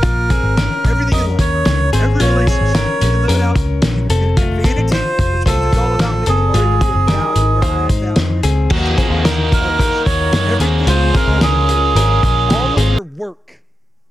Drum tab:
CC |--------|--------|--------|--------|
HH |xxxxxxxx|xxxxxxxx|xxxxxxxx|xxxxxxxx|
SD |--o---o-|--o---o-|--o---o-|--o---o-|
BD |oo-ooo--|-o---o--|oo-ooo--|-o--oo--|

CC |x-------|--------|
HH |-xxxxxxx|xxxxxxxx|
SD |-oo---o-|-oo---o-|
BD |oo-ooo--|-o---o--|